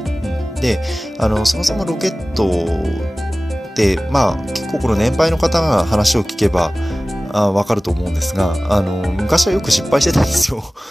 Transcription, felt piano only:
X:1
M:4/4
L:1/8
Q:"Swing 16ths" 1/4=92
K:Dm
V:1 name="Felt piano"
[D,F,A,Ce]4- [D,F,A,Ce] [D,F,A,Ce]2 [C,G,Ce]- | [C,G,Ce]4- [C,G,Ce] [C,E,G,CE]2 [C,E,G,CE]- | [C,E,G,CE]4- [C,E,G,CE] [C,E,G,CE] z2 | z4 z [D,F,A,Ce]2 [D,F,A,Ce] |]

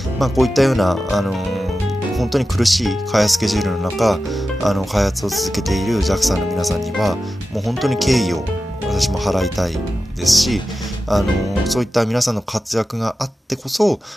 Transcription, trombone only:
X:1
M:4/4
L:1/16
Q:"Swing" 1/4=171
K:F
V:1 name="Trombone"
z16 | z16 | z16 | z12 A,4 |
B,4 A,4 _A,6 C2 | z8 _A,4 B,4 | A,4 _A,6 C2 z4 | z16 |
C z2 C2 z8 z3 |]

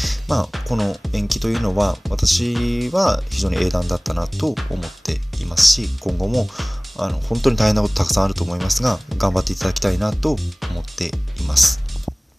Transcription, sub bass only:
X:1
M:4/4
L:1/16
Q:"Swing 16ths" 1/4=119
K:Gphr
V:1 name="Sub bass" clef=bass
F,,, z F,, z6 z F,,, z3 B,,, z | F,,, z F,, z6 z C,,3 E,,, F,,, z | G,,, z G,, z6 z G,,, z3 C,, z | G,,, z G,, z6 z D,,,3 F,,, G,,, z |
F,,, z F,, z6 z F,,, z3 B,,, z | F,,, z F,, z6 z C,,3 E,,, F,,, z |]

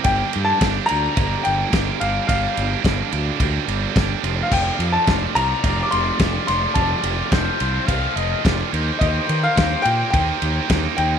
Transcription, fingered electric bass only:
X:1
M:4/4
L:1/8
Q:1/4=107
K:Gm
V:1 name="Fingered electric bass" clef=bass
G,,, G,, G,,, D,, G,,, G,,, G,,, G,,, | G,,, G,,, G,,, D,, D,, G,,, G,,, F,,, | F,,, F,, F,,, C,, F,,, F,,, F,,, F,,, | F,,, F,,, F,,, C,, C,, F,,, F,,, E,, |
E,, E, E,, B,, E,, E,, E,, E,, |]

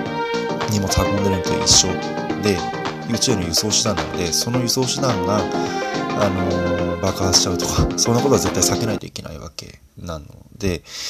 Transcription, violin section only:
X:1
M:4/4
L:1/16
Q:"Swing 16ths" 1/4=107
K:Fdor
V:1 name="Violin section"
B4 z2 c2 B2 B2 G2 A2 | G6 z8 z2 | z4 B2 A2 G2 F3- F/2 d/2 c2- | c2 z12 z2 |]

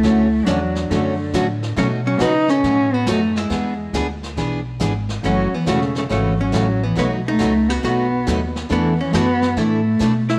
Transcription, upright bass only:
X:1
M:4/4
L:1/8
Q:"Swing" 1/4=138
K:Bdor
V:1 name="Upright bass" clef=bass
D,,2 E,,2 F,,2 A,,2 | B,,2 C,2 A,,2 F,,2 | E,,2 D,,2 B,,,2 G,,,2 | F,,, z E,,,2 G,,,2 A,,,2 |
B,,,2 C,,2 B,,,2 ^D,,2 | E,,2 F,,2 A,,2 B,,2 |]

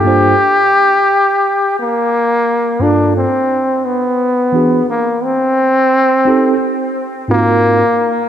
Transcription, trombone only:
X:1
M:4/4
L:1/8
Q:"Swing 16ths" 1/4=87
K:Gm
V:1 name="Trombone"
G4- G B,3 | D C2 =B,3 _B, C- | C4 z B,3 |]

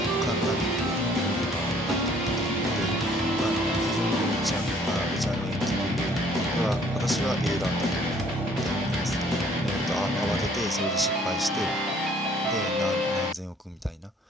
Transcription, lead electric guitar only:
X:1
M:4/4
L:1/8
Q:1/4=162
K:none
V:1 name="Lead electric guitar"
G _A G F C3 z | z2 _D F3 z F | E6- E z | z8 |
z8 | z8 | z8 | z2 e2 _a g2 f |
g _a g e c3 z |]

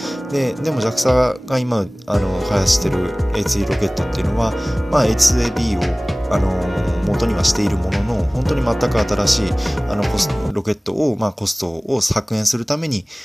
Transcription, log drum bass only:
X:1
M:4/4
L:1/16
Q:"Swing 16ths" 1/4=114
K:Blyd
V:1 name="Log drum bass" clef=bass
z16 | G,,,3 F,,,3 G,,,3 z B,,,2 G,,,2 B,,, A,,, | B,,,3 A,,,3 B,,,3 z C,,2 A,,,2 B,,,2 | A,,,3 G,,,3 A,,,3 z C,,2 A,,,2 C,, A,,, |
B,,,3 A,,,3 B,,,2 z C,, A,,, z =A,,, z A,,, B,,, |]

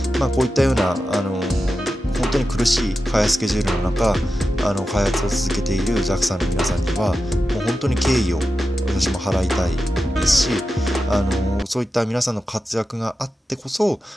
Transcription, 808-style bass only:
X:1
M:4/4
L:1/8
Q:"Swing 16ths" 1/4=165
K:Fm
V:1 name="808-style bass" clef=bass
C,,2 z C,, z4 | F,,, z2 E,,,4- E,,,- | E,,,2 z E,,,2 F,,, E,,,2 | F,,, z2 E,,,4- E,,,- |
E,,,2 z E,,,2 A,,, z2 | E,,, z2 C,,4- C,,- | C,,2 z C,,2 E,,, C,,2 | E,,, z2 C,,4- C,, |]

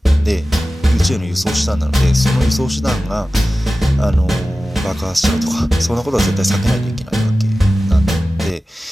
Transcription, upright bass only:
X:1
M:3/4
L:1/8
Q:"Swing" 1/4=127
K:D
V:1 name="Upright bass" clef=bass
D,,2 E,,2 F,,2 | D,,2 =C,,2 D,,2 | G,,,2 A,,,2 C,, z | B,,,2 D,, z _E,,2 |
E,,2 G,,2 B,, z | A,,2 G,,2 E,,2 |]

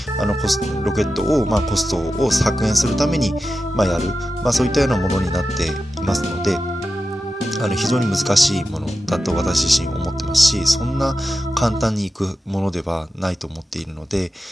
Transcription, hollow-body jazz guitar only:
X:1
M:4/4
L:1/8
Q:"Swing" 1/4=106
K:C
V:1 name="Hollow-body jazz guitar"
z3 [G,B,E] z4 | [G,B,E]2 [G,B,E] z4 z | [E,B,DG] z4 [D,A,CF] z2 | z3 [F,B,_E] z3 [G,_C=E] |
[G,B,E]8 |]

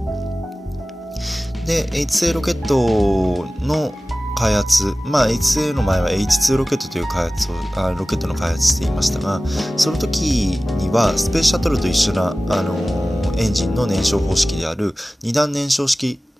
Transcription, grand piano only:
X:1
M:4/4
L:1/16
Q:"Swing 16ths" 1/4=82
K:Bdor
V:1 name="Grand piano"
e2 f2 e8 z2 g2- | g6 b8 b =g | f2 g4 ^a8 z2 | z16 |
z16 |]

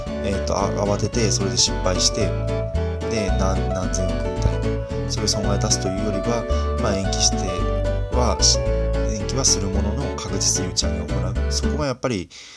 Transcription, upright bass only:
X:1
M:4/4
L:1/8
Q:"Swing" 1/4=223
K:D
V:1 name="Upright bass" clef=bass
D,,4 A,,,4 | B,,,4 F,,,4 | A,,,4 E,,4 | B,,,4 F,,,4 |
A,,,4 E,,,4 | B,,,4 F,,,4 | D,,4 A,,,4 | G,,,4 C,,2 B,,,2 |
A,,,4 E,,,4 | D,,4 A,,,4 | D,,2 B,,,2 C,,2 D,,2 |]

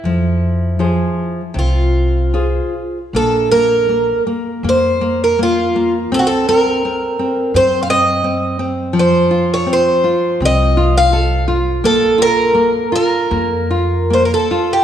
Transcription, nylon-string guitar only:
X:1
M:4/4
L:1/8
Q:1/4=81
K:Fm
V:1 name="Nylon-string guitar"
F,2 [F,Ac]2 C,2 [FAc]2 | [K:Fphr] B, B, B, B, B, B, B, B, | C C C C C C C C | F, F C F C F =A F |
B, F B, F B, F B, F |]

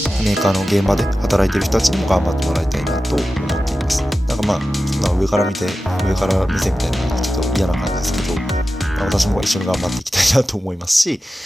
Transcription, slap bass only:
X:1
M:4/4
L:1/16
Q:"Swing 16ths" 1/4=96
K:C#dor
V:1 name="Slap bass" clef=bass
z8 z E,, z6 | z C,, z3 C,, z6 C,,4 | z8 z D,, z6 | z B,,, z3 B,,, z2 D,,2 z4 B,,,2 |]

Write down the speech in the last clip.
メーカーの現場で働いている人たちにも頑張ってもらいたいなと思っています。なんかまあ、ちょっとなんか上から見て、上から目線みたいな感じでちょっと嫌な感じですけど、私も一緒に頑張っていきたいなと思いますし、